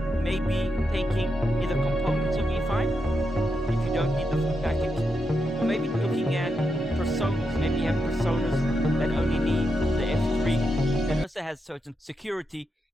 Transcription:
Already playing: sub bass D#1, string machine A#3 C#4 D#4 F#4 C#5, synth texture C#5
0.13 analog synth bass D#2
0.45 analog synth bass G#2
0.78 analog synth bass D#2
1.10 analog synth bass G#2
1.42 analog synth bass A#2
1.75 analog synth bass C#3
2.07 analog synth bass D#3
2.39 analog synth bass D#2
2.71 analog synth bass G#2
3.04 analog synth bass D#2
3.36 analog synth bass G#2
3.68 analog synth bass A#2
4.00 analog synth bass C#3
4.33 analog synth bass D#3
4.65 analog synth bass D#2
4.97 analog synth bass A#2
5.29 analog synth bass D#3
5.62 analog synth bass A#3
5.93 sub bass D#1, analog synth bass A#2, string machine F#5
6.26 analog synth bass C#3
6.58 analog synth bass D#3
6.91 analog synth bass D#2
7.23 analog synth bass G#2
7.55 analog synth bass D#2
7.88 analog synth bass G#2
8.20 analog synth bass A#2
8.52 analog synth bass C#3
8.84 analog synth bass D#3
9.16 analog synth bass D#2
9.49 analog synth bass G#2
9.81 analog synth bass D#2
10.13 analog synth bass G#2
10.46 analog synth bass A#2
10.78 analog synth bass C#3
11.10 analog synth bass D#3

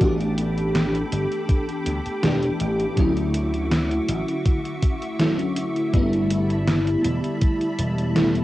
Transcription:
Already playing: string machine D6
0.00 slap bass A1, fm electric piano E3 A3 B3 D4 G4, string machine A4 G5 B5, kick, closed hi-hat
0.21 closed hi-hat
0.38 closed hi-hat
0.58 closed hi-hat
0.75 snare, closed hi-hat
0.95 closed hi-hat
1.12 slap bass G1, closed hi-hat
1.32 closed hi-hat
1.49 kick, closed hi-hat
1.69 closed hi-hat
1.86 slap bass D2, closed hi-hat
2.06 muted slap bass stroke, closed hi-hat
2.23 slap bass E1, fm electric piano E3 A3 B3 D4 G4, snare, closed hi-hat
2.43 closed hi-hat
2.60 slap bass A1, closed hi-hat
2.80 closed hi-hat
2.96 slap bass D2, fm electric piano D3 F#3 A3 C#4 E4, string machine F#4 E5 C#6, kick, closed hi-hat
3.17 closed hi-hat
3.34 closed hi-hat
3.54 closed hi-hat
3.71 snare, closed hi-hat
3.91 closed hi-hat
4.08 slap bass A1, closed hi-hat
4.28 closed hi-hat
4.45 kick, closed hi-hat
4.65 closed hi-hat
4.82 kick, closed hi-hat
5.02 closed hi-hat
5.19 fm electric piano D3 F#3 A3 C#4 E4, snare, closed hi-hat
5.39 closed hi-hat
5.56 closed hi-hat
5.76 closed hi-hat
5.92 slap bass G1, fm electric piano D3 G3 A3 B3 E4, string machine G3 A5 B5, kick, closed hi-hat
6.13 closed hi-hat
6.30 closed hi-hat
6.50 closed hi-hat
6.67 snare, closed hi-hat
6.87 closed hi-hat
7.04 slap bass E1, closed hi-hat
7.24 closed hi-hat
7.41 kick, closed hi-hat
7.61 closed hi-hat
7.79 slap bass E1, closed hi-hat
7.98 closed hi-hat
8.15 fm electric piano D3 G3 A3 B3 E4, snare, closed hi-hat
8.35 closed hi-hat

